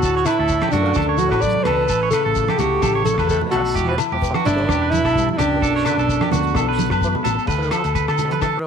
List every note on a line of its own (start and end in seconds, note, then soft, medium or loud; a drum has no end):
0.00 0.24 D2 loud
0.00 0.26 A2 medium
0.00 1.90 D3 medium
0.00 0.27 F#4 medium
0.00 kick medium
0.00 shekere medium
0.04 0.26 D4 medium
0.04 0.16 A4 medium
0.17 0.27 C#5 medium
0.26 0.73 A2 medium
0.26 0.50 D4 medium
0.26 0.71 E4 medium
0.26 0.39 B4 medium
0.26 cross-stick medium
0.26 closed hi-hat soft
0.26 low agogo medium
0.26 shekere medium
0.39 0.60 D2 medium
0.39 0.62 A4 medium
0.48 1.87 D4 medium
0.48 kick medium
0.48 shekere medium
0.62 0.73 G4 medium
0.62 cross-stick medium
0.62 high conga medium
0.62 low agogo medium
0.71 0.94 F#2 medium
0.71 1.87 A3 medium
0.71 1.20 D4 medium
0.71 0.86 E4 medium
0.71 0.95 F#4 medium
0.71 closed hi-hat soft
0.71 low conga medium
0.71 shekere medium
0.76 1.23 F#2 medium
0.86 1.42 F#4 soft
0.94 1.29 D2 medium
0.94 1.08 A4 medium
0.94 3.76 A4 medium
0.94 kick medium
0.94 cross-stick medium
0.94 high conga medium
0.94 low agogo medium
0.94 shekere medium
1.09 1.31 C#5 medium
1.18 1.88 A2 medium
1.18 1.46 A2 medium
1.18 1.43 F#4 medium
1.18 closed hi-hat soft
1.18 high conga medium
1.18 shekere medium
1.31 1.54 A1 medium
1.31 1.54 B4 medium
1.31 kick medium
1.31 cross-stick medium
1.31 low agogo medium
1.31 shekere soft
1.42 1.71 F#3 medium
1.42 1.87 F#4 medium
1.42 1.65 D5 loud
1.42 kick medium
1.42 shekere medium
1.54 low conga medium
1.64 1.90 C#2 medium
1.64 1.88 A4 medium
1.64 2.10 B4 loud
1.64 cross-stick medium
1.64 closed hi-hat soft
1.64 low conga medium
1.64 low agogo medium
1.70 2.13 E3 medium
1.89 2.11 A1 medium
1.89 3.76 A2 medium
1.89 2.12 C#4 medium
1.89 2.35 E4 medium
1.89 2.02 A4 medium
1.89 kick medium
1.89 shekere medium
2.03 2.13 C#5 medium
2.11 2.61 C#3 medium
2.11 3.73 C#4 medium
2.11 2.60 A4 medium
2.11 2.25 B4 medium
2.11 cross-stick medium
2.11 closed hi-hat soft
2.11 low agogo medium
2.11 shekere medium
2.25 2.47 A1 medium
2.25 2.48 A4 medium
2.35 2.59 E4 medium
2.35 kick medium
2.35 shekere medium
2.48 2.59 G4 medium
2.48 cross-stick medium
2.48 high conga medium
2.48 low agogo medium
2.58 2.81 C#2 loud
2.58 3.06 C#3 medium
2.58 3.73 A3 medium
2.58 2.82 E4 medium
2.58 2.82 F#4 medium
2.58 3.05 G4 medium
2.58 closed hi-hat soft
2.58 low conga medium
2.58 shekere medium
2.82 3.15 A1 loud
2.82 3.29 E4 medium
2.82 2.95 A4 medium
2.82 kick medium
2.82 cross-stick medium
2.82 high conga medium
2.82 low agogo medium
2.82 shekere medium
2.95 3.17 C#5 medium
3.05 3.28 C#3 medium
3.05 3.73 E3 medium
3.05 3.27 A4 medium
3.05 closed hi-hat medium
3.05 high conga medium
3.05 shekere medium
3.18 3.40 E2 medium
3.18 3.41 B4 medium
3.18 kick medium
3.18 cross-stick medium
3.18 low agogo medium
3.18 shekere soft
3.29 3.39 C#3 medium
3.29 3.74 E4 soft
3.29 3.40 A4 medium
3.29 kick medium
3.29 shekere medium
3.41 high conga medium
3.41 low conga medium
3.51 3.77 B1 medium
3.51 3.96 B2 medium
3.51 3.95 F#4 medium
3.51 3.74 A4 medium
3.51 closed hi-hat medium
3.51 low conga medium
3.51 low agogo medium
3.75 3.97 E1 medium
3.75 5.59 E3 medium
3.75 3.97 E4 medium
3.75 3.87 G4 medium
3.75 kick medium
3.75 shekere medium
3.89 3.99 B4 medium
3.98 4.44 E4 medium
3.98 cross-stick medium
3.98 closed hi-hat medium
3.98 low agogo medium
3.98 shekere medium
4.12 4.33 E1 medium
4.12 4.34 G4 medium
4.22 4.68 B4 medium
4.22 kick medium
4.22 shekere medium
4.34 4.45 F#4 medium
4.34 cross-stick medium
4.34 high conga medium
4.34 low agogo medium
4.45 4.67 G1 loud
4.45 4.96 F#2 medium
4.45 4.92 D4 loud
4.45 4.58 E4 medium
4.45 4.68 E4 medium
4.45 closed hi-hat medium
4.45 low conga medium
4.45 shekere medium
4.58 5.61 F#4 soft
4.69 5.02 E1 loud
4.69 4.81 G4 medium
4.69 5.59 B4 medium
4.69 kick medium
4.69 cross-stick medium
4.69 high conga medium
4.69 low agogo medium
4.69 shekere medium
4.82 5.04 B4 medium
4.91 5.33 G2 medium
4.91 5.59 B2 medium
4.91 5.31 E4 loud
4.91 closed hi-hat soft
4.91 high conga medium
4.91 shekere medium
5.05 5.26 B1 medium
5.05 5.27 A4 medium
5.05 kick medium
5.05 cross-stick medium
5.05 low agogo medium
5.05 shekere soft
5.15 5.62 G3 soft
5.15 kick medium
5.15 shekere medium
5.29 5.39 E4 medium
5.29 high conga medium
5.29 low conga medium
5.35 5.62 C#2 medium
5.35 5.42 G2 medium
5.35 7.01 D4 medium
5.35 cross-stick medium
5.35 closed hi-hat soft
5.35 low agogo medium
5.39 7.03 F#2 medium
5.39 5.61 G4 medium
5.39 low conga medium
5.39 shekere medium
5.61 5.84 B1 medium
5.61 7.45 B2 medium
5.61 5.83 D4 medium
5.61 6.29 F#4 medium
5.61 5.74 A4 medium
5.61 6.05 A4 medium
5.61 kick medium
5.61 shekere medium
5.76 5.85 C#5 medium
5.84 7.45 D4 medium
5.84 5.98 B4 medium
5.84 cross-stick medium
5.84 closed hi-hat medium
5.84 low agogo medium
5.84 shekere medium
5.98 6.19 B1 medium
5.98 6.21 A4 medium
5.98 shekere soft
6.07 6.53 A4 medium
6.07 kick medium
6.07 shekere medium
6.21 6.32 G4 medium
6.21 cross-stick medium
6.21 high conga medium
6.21 low agogo medium
6.30 6.54 D2 loud
6.30 7.45 B3 medium
6.30 7.00 F#4 medium
6.30 6.54 F#4 medium
6.30 closed hi-hat soft
6.30 high conga medium
6.30 low conga medium
6.30 shekere medium
6.47 shekere soft
6.54 6.88 B1 medium
6.54 7.46 A4 medium
6.54 6.68 A4 medium
6.54 kick medium
6.54 cross-stick medium
6.54 high conga medium
6.54 low agogo medium
6.54 shekere medium
6.69 6.90 B4 medium
6.77 7.45 F#3 medium
6.77 closed hi-hat medium
6.77 high conga medium
6.77 shekere medium
6.90 7.12 F#2 medium
6.90 7.13 B4 medium
6.90 kick medium
6.90 cross-stick medium
6.90 low agogo medium
6.90 shekere soft
7.01 7.45 F#4 soft
7.01 kick medium
7.01 shekere medium
7.15 low conga medium
7.24 7.37 A1 medium
7.24 7.47 A4 medium
7.24 closed hi-hat soft
7.24 low conga medium
7.24 low agogo medium
7.24 shekere medium
7.39 shekere soft
7.46 7.70 D2 medium
7.46 8.59 D3 medium
7.46 8.19 A4 medium
7.46 7.70 B4 medium
7.46 kick medium
7.46 crash medium
7.46 shekere medium
7.62 shekere soft
7.71 8.59 F#4 medium
7.71 7.94 A4 medium
7.71 cross-stick medium
7.71 closed hi-hat soft
7.71 high conga medium
7.71 low agogo medium
7.71 shekere medium
7.84 8.06 D2 medium
7.84 closed hi-hat soft
7.84 shekere soft
7.95 8.59 A3 soft
7.95 8.07 B4 medium
7.95 kick medium
7.95 closed hi-hat soft
7.95 shekere medium
8.08 8.59 D3 medium
8.08 8.30 A4 medium
8.08 cross-stick medium
8.08 low agogo medium
8.08 shekere soft
8.18 8.59 A4 medium
8.18 closed hi-hat soft
8.18 low conga medium
8.18 shekere medium
8.31 8.42 B4 medium
8.31 closed hi-hat soft
8.31 high conga medium
8.41 8.59 A4 medium
8.41 kick medium
8.41 cross-stick medium
8.41 closed hi-hat soft
8.41 high conga medium
8.41 low agogo medium
8.41 shekere medium